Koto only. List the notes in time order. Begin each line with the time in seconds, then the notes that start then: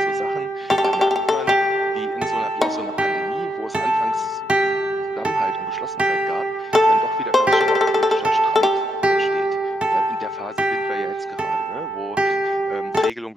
Already playing: G4
0.71 A4
1.47 G4
2.21 A4
2.98 G4
3.74 A4
4.50 G4
5.25 A4
6.00 G4
6.73 A4
7.47 G4
8.25 A4
9.03 G4
9.81 A4
10.58 G4
11.39 A4
12.17 G4
12.94 A4